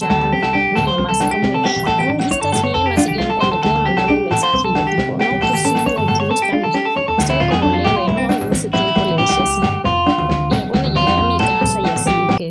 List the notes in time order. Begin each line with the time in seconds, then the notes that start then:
0.09 D2 A3 A4, kick, snare, low agogo
0.21 high conga
0.32 C4 G4
0.42 C2 A4, snare, low agogo
0.53 D4 G4, kick
0.75 D2 A3 A4, snare, low conga, low agogo
0.87 C5
0.98 C2 C4, kick
1.09 C2 A4
1.20 D4, snare, high conga, low agogo
1.31 G4
1.43 C3 C4, kick, snare
1.54 A4
1.64 C4 G4, snare, low agogo
1.76 A#1, high conga
1.86 A1 A3 A4, kick, snare, low agogo
1.98 G4, high conga
2.08 A1 C#4, muted clean electric guitar stroke
2.20 snare, low agogo
2.31 E4 C#5, kick
2.41 G1 A4
2.52 A3 A4, snare, low conga, low agogo
2.64 C#5
2.74 F1 A4, muted nylon-string guitar stroke, kick
2.86 G4
2.97 D4 F4, snare, high conga, low agogo
3.08 C2 G4
3.18 C4 F4, kick, snare
3.30 A4
3.40 C2 C4 C5, snare, low conga, low agogo
3.52 A4, high conga
3.63 D2 A3 A4, kick, snare, low agogo
3.76 high conga
3.85 C4 G4
3.97 C2 A4, snare, low agogo
4.08 D4 G4, kick
4.30 A1 A3 A4, snare, low conga, low agogo
4.43 C5
4.53 C2 C4, kick
4.64 C2 A4
4.75 D4, snare, high conga, low agogo
4.87 G4
4.98 C3 C4, kick, snare
5.19 C4 G4, snare, low agogo
5.31 C2, high conga
5.41 A1 A3 A4, kick, snare, low agogo
5.53 G4, high conga
5.65 A1 C#4 A4
5.75 snare, low agogo
5.86 C#5, muted nylon-string guitar stroke, kick
5.97 G1 A4, high conga
6.08 A3 A4, low conga, low agogo
6.20 C#5
6.30 C4 A4
6.42 G4
6.52 D4 F4
6.63 A4
6.74 C#4 G4, snare
6.85 A4
6.96 C#4 C#5, mid tom
7.08 A4, floor tom
7.18 D2 A3, kick, snare, crash, low agogo
7.30 E4, high conga
7.40 C4 F4, snare, low conga
7.51 F2 G#4, snare, low agogo
7.62 D4 A4, kick
7.73 F4
7.84 C2 A3 G4, snare, low conga, low agogo
7.96 F4
8.06 C2 C4 E4, kick, low conga
8.17 C4
8.29 D4, snare, low agogo
8.41 A1, high conga
8.51 C4, kick, snare
8.73 A#1 C4 E4, snare, low conga, low agogo
8.85 snare
8.95 A1 A3, kick, snare, low agogo
9.08 high conga
9.18 C#4 G4, low conga
9.29 C#2, snare, low agogo
9.39 E4, kick
9.62 G1 A3, snare, low conga, low agogo
9.84 F1 C4 F4, kick, snare, low conga
10.06 D4, snare, low agogo
10.18 D2, high conga
10.29 C4, kick, snare
10.51 C2 C4, snare, low conga, low agogo
10.74 D2 A3, kick, snare, low agogo
10.84 high conga
10.95 C4 F4, snare, low conga
11.07 F2, snare, low agogo
11.17 muted nylon-string guitar stroke, kick
11.39 C2 A3 A4, snare, low conga, low agogo
11.61 C2 C4, kick, low conga
11.83 muted nylon-string guitar stroke, snare, low agogo
11.96 A1, high conga
12.06 C4 G4, kick, snare
12.28 A#1 C4, snare, low conga, low agogo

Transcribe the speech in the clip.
ya mi mamá así como de, oye, ¿estás bien? Así que en cuanto pudo mandarme un mensaje yo tipo, no, pues sí, aquí estamos. Estuvo como leve, ¿no? En ese tiempo le dije eso. Y ya cuando llegué a mi casa y así que